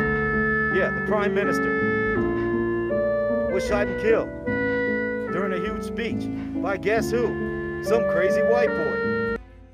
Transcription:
Already playing: D2 A4
0.33 A3
0.71 G3
1.08 A3 G4
1.43 C#4 A4
1.80 A2
2.16 A#1 F4
2.53 A#3
2.90 A3 D5
3.30 A#3
3.49 C5
3.67 B1 B4
4.08 D4 E4
4.46 A1 B4
4.87 A3
5.28 G3 A4
5.68 A3
6.11 A1
6.55 C#4 E4
6.97 D2 F4
7.40 A3
7.86 G3 D5
8.28 A3
8.66 D4 A#4
9.04 A2

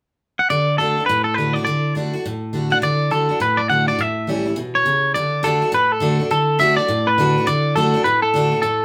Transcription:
0.39 F#5
0.50 D3 D5
0.78 D3 A3 D4 F#4 A4
0.97 D4 F#4
1.06 A2 B4
1.24 A4
1.34 D3 A3 B4
1.39 D4 F#4
1.53 F#4 D5
1.59 D4
1.65 D3 D5
1.95 D3 A3 D4 F#4
2.13 D4 F#4
2.25 A2
2.53 D3 A3 D4 F#4
2.70 D4 F#4 F#5
2.82 D3 D5
3.11 D3 A3 D4 F#4 A4
3.29 D4 F#4
3.40 A2 B4
3.57 D5
3.70 D3 A3 D4 F#4 F#5
3.88 D4 F#4 D5
3.99 A2 E5
4.27 E3 G3 C#4 E4
4.45 C#4 E4
4.56 B2
4.75 C#5
4.86 C#3
5.14 D3 D5
5.43 D3 A3 D4 F#4 A4
5.62 D4 F#4
5.72 A2 B4
5.92 A4
6.00 D3 A3 D4 F#4
6.20 D4 F#4
6.31 D3 A4
6.59 D3 A3 D4 F#4 E5
6.77 D4 F#4 D5
6.88 A2
7.07 B4
7.18 D3 A3 D4 F#4
7.38 D4 F#4
7.47 D3 D5
7.76 D3 A3 D4 F#4 A4
7.94 D4 F#4
8.04 A2 B4
8.22 A4
8.34 D3 A3 D4 F#4
8.51 D4 F#4
8.62 A2 A4

